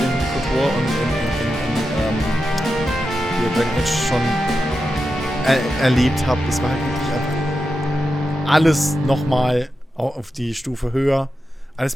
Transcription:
Already playing: A4 F5 G5 C6
0.00 F2 C3 F3 A3 C4 F4
0.09 D2
0.20 D#2 D#3 G3 C4 G4 A#4 D#5, kick, tambourine, crash
0.42 D#3 G3 C4 G4 A#4, tambourine
0.55 tambourine
0.64 G2 D#3 G3 C4 G4, closed hi-hat
0.86 D#2 D#3 G3 C4 G4 C5, snare, closed hi-hat, tambourine
1.00 tambourine
1.09 D#3 G3 C4 G4 D5, kick, closed hi-hat, tambourine
1.19 D#2
1.31 D2 D3 A3 D4 F#4 A4 D5 F#5 D6, kick, closed hi-hat
1.42 C2
1.53 D3 A3 D4 F#4, closed hi-hat, tambourine
1.65 tambourine
1.75 A1 D3 A3 D4 F#4, snare, closed hi-hat, tambourine
1.97 A#1 D3 A3 D4 F#4, kick, closed hi-hat
2.19 D#2 D#3 A#3 D#4 G4 A#4 D#5 G5 C6, kick, closed hi-hat, tambourine
2.32 tambourine
2.41 D#3 A#3 D#4 G4, closed hi-hat
2.53 G2
2.62 D#3 A#3 D#4 G4 A#4, snare, closed hi-hat, tambourine
2.75 C2
2.85 F2 C3 F3 A3 C4 F4 C5 F5, kick, closed hi-hat, tambourine
2.90 A4
3.05 F2 C3 F3 A4
3.09 A3 C4 F4, closed hi-hat
3.30 F2 C3 F3 A3 C4 F4, closed hi-hat, tambourine
3.44 tambourine
3.50 F2 A4
3.54 C3 F3 A3 C4 F4, snare, closed hi-hat, tambourine
3.65 A#1
3.73 D#3 G3 C4 A#4
3.78 D#2 G4 A#4 D#5, kick, tambourine, crash
3.95 G4
4.00 D#3 G3 C4 G4, tambourine
4.12 tambourine
4.23 G2 D#3 G3 C4 G4, closed hi-hat
4.36 tambourine
4.47 D#2 D#3 G3 C4 G4, snare, closed hi-hat, tambourine
4.70 D#3 G3 C4 F#4 G4, kick, closed hi-hat, tambourine
4.83 C#2
4.94 D2 D3 A3 D4 F#4 A4 D5 F#5 D6, kick, closed hi-hat, tambourine
5.07 C2, tambourine
5.19 D3 A3 D4 F#4, closed hi-hat, tambourine
5.44 A1 D3 A3 D4 F#4, snare, closed hi-hat, tambourine
5.69 A1 D3 A3 D4 F#4, kick, closed hi-hat, tambourine
5.95 G1 G2 D3 G3 A#3 D4 F4 G4 A#4 D5 G5, kick, floor tom, tambourine

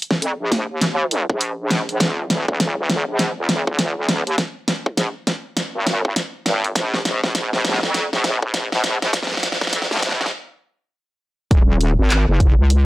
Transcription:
0.02 closed hi-hat
0.11 kick, snare
0.22 F2, closed hi-hat
0.40 A#1
0.52 kick, snare, closed hi-hat
0.70 D#2
0.81 snare, closed hi-hat
1.11 closed hi-hat
1.29 A#1, kick
1.41 closed hi-hat
1.71 snare, closed hi-hat
1.89 closed hi-hat
2.00 D#1, kick, snare, closed hi-hat
2.30 snare, closed hi-hat
2.48 D#1, kick
2.60 snare, closed hi-hat
2.89 snare, closed hi-hat
3.07 A#1
3.19 snare, closed hi-hat
3.37 D#1
3.49 snare, closed hi-hat
3.67 kick
3.79 snare, closed hi-hat
4.08 snare, closed hi-hat
4.26 D#2, closed hi-hat
4.38 kick, snare, closed hi-hat
4.68 snare, closed hi-hat
4.86 kick
4.97 A#1, snare, closed hi-hat
5.27 kick, snare, closed hi-hat
5.57 snare, closed hi-hat
5.75 G#1
5.87 snare, closed hi-hat
6.05 kick
6.16 snare, closed hi-hat
6.45 G#1, snare, closed hi-hat
6.64 closed hi-hat
6.75 A#1, kick, snare, closed hi-hat
6.94 snare
7.05 snare, closed hi-hat
7.24 A#1, kick, snare
7.35 snare, closed hi-hat
7.53 snare
7.65 snare, closed hi-hat
7.69 snare
7.74 snare
7.79 snare
7.83 F2, snare
7.94 snare, closed hi-hat
8.12 A#1, snare
8.24 snare, closed hi-hat
8.43 kick
8.54 snare, closed hi-hat
8.72 snare
8.84 snare, closed hi-hat
9.02 A#1, snare, closed hi-hat
9.13 kick, snare, closed hi-hat
9.23 snare
9.27 snare
9.32 snare
9.35 snare
9.37 snare
9.40 snare
9.43 snare, closed hi-hat
9.48 snare
9.52 snare
9.61 kick, snare
9.67 snare
9.72 F2, snare, closed hi-hat
9.82 snare
9.91 G#1, snare
9.97 snare
10.02 A#1, kick, snare, closed hi-hat
10.09 snare
10.12 snare
10.21 snare
10.26 snare
10.28 snare
11.51 D#1, kick, closed hi-hat
11.81 closed hi-hat
11.99 G#1
12.10 clap, closed hi-hat
12.28 F#1
12.40 kick, closed hi-hat
12.58 C#2
12.70 closed hi-hat

